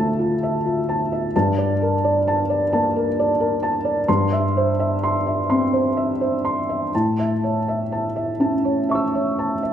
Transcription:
felt piano
Already playing: D2 A3 F4 E5 A5
0.19 F4
0.43 E5
0.65 F4
0.89 A5
1.12 E5
1.36 G2 A5
1.58 D5
1.82 A#4
2.04 D5
2.28 A5
2.50 D5
2.73 A#3 A5
2.96 A#4
3.19 D5
3.40 A#4
3.63 A5
3.85 D5
4.08 G2 C6
4.32 E5
4.57 C5
4.80 E5
5.04 C6
5.27 E5
5.50 C4 C6
5.73 C5
5.97 E5
6.21 C5
6.45 C6
6.69 E5
6.95 A2 A5
7.19 E5
7.43 C#5
7.68 E5
7.92 A5
8.16 E5
8.40 C#4 A5
8.65 C#5
8.89 E5 C#6
8.95 E6
9.15 C#5
9.39 A5
9.63 E5

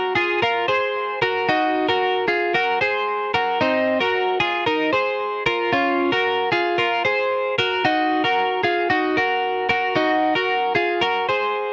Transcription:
clean electric guitar
Already playing: F#4 A#4
0.15 F4 G#4
0.42 F4 A#4
0.68 G#4 C5
1.22 F#4 A#4
1.49 D#4 F#4
1.89 F#4 A#4
2.28 F4 G#4
2.54 F#4 A#4
2.81 G#4 C5
3.34 F#4 A#4
3.61 C4 D#4
4.01 F#4 A#4
4.40 F4 G#4
4.66 D#4 A#4
4.93 G#4 C5
5.46 F4 A#4
5.73 C#4 F4
6.12 F#4 A#4
6.52 F4 G#4
6.78 F4 A#4
7.05 G#4 C5
7.58 F#4 A#4
7.85 D#4 F#4
8.24 F#4 A#4
8.63 F4 G#4
8.90 D#4 F#4
9.17 F#4 A#4
9.69 F#4 A#4
9.96 D#4 F#4
10.35 F#4 A#4
10.75 F4 G#4
11.01 F#4 A#4
11.29 G#4 C5

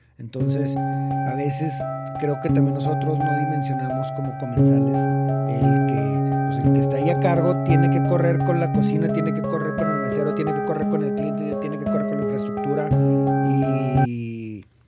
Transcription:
handpan
0.40 C#3 C#4
0.76 G5
1.11 G5
1.80 E5
2.15 G5
2.49 C#3 C#4
2.85 G5
3.20 G5
3.90 E5
4.25 G5
4.57 C#3 C#4
4.94 G5
5.29 E5
5.61 C#3 G5
5.97 D#5
6.32 G5
6.64 C#3 C#4
7.01 G5
7.36 E5
7.69 C#3 G5
8.05 D#5
8.40 G5
8.74 G#3
9.09 E5
9.44 C#5
9.78 G#3 E5
10.12 G#4
10.47 G5
10.82 G#3
11.18 E5
11.52 C#5
11.86 G#3 E5
12.22 G#4
12.57 G5
12.91 C#3 C#4
13.27 G5
13.62 E5
13.95 C#3 G5

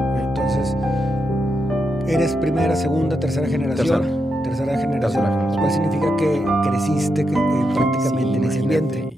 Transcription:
grand piano
Already playing: C2 C5 G5
0.37 G2 C5 A5
0.83 C3 B4 G5
1.29 G3
1.70 F4 D5
2.14 C3 G4 E5
2.57 F2 A4 F5
3.01 C3
3.44 A3
3.89 C4
4.31 A5
4.73 A3 F5
5.15 G2 C5 G5
5.57 E3 C5 A5
6.02 E4 D5 B5
6.44 G2 D6
6.49 F5
6.89 D3
7.34 B3 D5 B5
7.77 C3 E5 C6
8.22 G3
8.69 C4

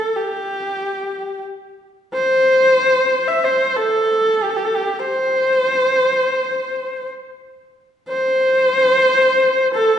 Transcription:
horsehead fiddle
Already playing: A4
0.16 G4
2.13 C5
3.28 E5
3.44 C5
3.77 A4
4.43 G4
4.50 A4
4.56 G4
4.65 A4
4.75 G4
4.99 C5
8.09 C5
9.74 A4

